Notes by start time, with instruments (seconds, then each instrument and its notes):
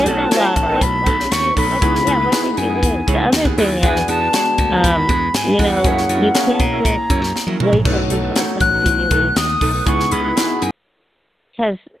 Already playing: grand piano A3 C#4 D#4 E4 F#4 C#5
0.05 slap bass B1, clean electric guitar D#4 A4 B4, flute A5, closed hi-hat
0.18 clean electric guitar D#4 A4 B4
0.31 grand piano A3 C#4 D#4 F#4, clean electric guitar D#4 A4 C#5, snare, closed hi-hat
0.43 muted clean electric guitar stroke
0.56 slap bass A1, muted clean electric guitar stroke, kick, closed hi-hat
0.68 clean electric guitar D#4 A4 B4
0.81 slap bass B1, flute B5, muted clean electric guitar stroke, kick, closed hi-hat
0.94 muted clean electric guitar stroke
1.06 slap bass B1, clean electric guitar D#4 A4 B4, kick, closed hi-hat
1.19 muted clean electric guitar stroke, snare
1.31 slap bass D#2, flute C#6, muted clean electric guitar stroke, snare, closed hi-hat
1.44 muted clean electric guitar stroke
1.56 slap bass B1, clean electric guitar D#4 A4 B4, flute B5, kick, open hi-hat
1.69 clean electric guitar D#4 A4 B4
1.81 slap bass C#2, grand piano B3 D#4 E4 G#4, clean electric guitar E4 G#4 B4, kick, closed hi-hat
1.95 snare
2.06 slap bass C#2, clean electric guitar E4 G#4 B4, closed hi-hat
2.19 clean electric guitar E4 G#4 B4
2.31 grand piano B3 D#4 E4 G#4, clean electric guitar E4 G#4 B4, snare, closed hi-hat
2.44 muted clean electric guitar stroke
2.57 slap bass F#2, flute G#5, muted clean electric guitar stroke, closed hi-hat
2.69 clean electric guitar E4 G#4 B4
2.82 slap bass E2, muted clean electric guitar stroke, kick, closed hi-hat
2.94 muted clean electric guitar stroke
3.07 slap bass C#2, clean electric guitar E4 G#4 C#5, kick, closed hi-hat
3.20 muted clean electric guitar stroke
3.32 slap bass D#2, muted clean electric guitar stroke, snare, closed hi-hat
3.45 clean electric guitar E4 G#4 B4, kick
3.57 slap bass D#2, clean electric guitar E4 G#4 B4, open hi-hat
3.70 muted clean electric guitar stroke
3.82 slap bass E2, grand piano B3 D4 F#4 G#4, clean electric guitar D4 G#4 B4, flute G#5, kick, closed hi-hat
3.96 snare
4.08 slap bass E2, clean electric guitar D4 G#4 B4, flute A5, closed hi-hat
4.21 clean electric guitar D4 G#4 B4
4.32 grand piano G#3 B3 D4 F#4, clean electric guitar D4 G#4 C#5, snare, closed hi-hat
4.46 muted clean electric guitar stroke
4.58 slap bass D2, muted clean electric guitar stroke, kick, closed hi-hat
4.71 clean electric guitar D4 G#4 B4
4.77 flute A#5
4.83 slap bass E2, flute B5, muted clean electric guitar stroke, kick, closed hi-hat
4.96 muted clean electric guitar stroke
5.08 slap bass E2, clean electric guitar D4 G#4 B4, kick, closed hi-hat
5.21 muted clean electric guitar stroke
5.34 slap bass G#2, flute G#5, muted clean electric guitar stroke, snare, closed hi-hat
5.47 muted clean electric guitar stroke
5.59 slap bass E2, clean electric guitar D4 G#4 B4, flute F#5, kick, open hi-hat
5.72 clean electric guitar D4 G#4 B4
5.84 slap bass F#2, grand piano G#3 C#4 E4 G#4, clean electric guitar C#4 E4 A#4, kick, closed hi-hat
5.90 grand piano A#3
5.98 snare
6.09 slap bass F#2, clean electric guitar C#4 E4 A#4, closed hi-hat
6.22 clean electric guitar C#4 E4 A#4
6.34 grand piano A#3 C#4 E4 G#4, clean electric guitar C#4 E4 A#4, snare, closed hi-hat
6.47 muted clean electric guitar stroke
6.54 flute A5
6.60 slap bass B2, flute A#5, muted clean electric guitar stroke, kick, closed hi-hat
6.72 clean electric guitar C#4 E4 A#4
6.85 slap bass A#2, muted clean electric guitar stroke, kick, closed hi-hat
6.97 muted clean electric guitar stroke
7.10 slap bass F#2, clean electric guitar C#4 E4 C#5, kick, closed hi-hat
7.22 slap bass F#2, muted clean electric guitar stroke, snare
7.35 muted clean electric guitar stroke, snare
7.47 slap bass F#3, clean electric guitar C#4 E4 A#4, high tom
7.60 clean electric guitar C#4 E4 A#4, mid tom
7.72 slap bass A#1, muted clean electric guitar stroke, floor tom
7.85 slap bass B1, grand piano A3 C#4 D#4 E4, clean electric guitar D#4 A4 B4, kick, crash
7.92 grand piano F#4
8.10 slap bass B1, clean electric guitar D#4 A4 B4, closed hi-hat
8.23 clean electric guitar D#4 A4 B4
8.35 grand piano A3 C#4 D#4 F#4, clean electric guitar D#4 A4 C#5, snare, closed hi-hat
8.48 muted clean electric guitar stroke
8.60 slap bass A1, flute F#6, muted clean electric guitar stroke, kick, closed hi-hat
8.73 clean electric guitar D#4 A4 B4
8.86 slap bass B1, kick, closed hi-hat
8.98 muted clean electric guitar stroke
9.10 slap bass B1, clean electric guitar D#4 A4 B4, kick, closed hi-hat
9.23 muted clean electric guitar stroke
9.36 slap bass D#2, flute D#6, muted clean electric guitar stroke, snare, closed hi-hat
9.49 muted clean electric guitar stroke
9.61 slap bass B1, clean electric guitar D#4 A4 B4, kick, open hi-hat
9.73 clean electric guitar D#4 A4 B4
9.85 slap bass C#2, grand piano B3 D#4 E4 G#4, clean electric guitar E4 G#4 B4, flute C#6, kick, closed hi-hat
10.00 snare
10.11 slap bass C#2, clean electric guitar E4 G#4 B4, flute B5, closed hi-hat
10.23 clean electric guitar E4 G#4 B4
10.36 grand piano B3 D#4 E4 F#4, clean electric guitar E4 G#4 B4, snare, closed hi-hat
10.43 grand piano G#4
10.49 muted clean electric guitar stroke
10.61 slap bass F#2, flute G#5, muted clean electric guitar stroke, closed hi-hat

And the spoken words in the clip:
is anything no loss. What what did you what yeah, what did you lose? The other thing is, um, you know, you can't just wait for people to come to you either. Because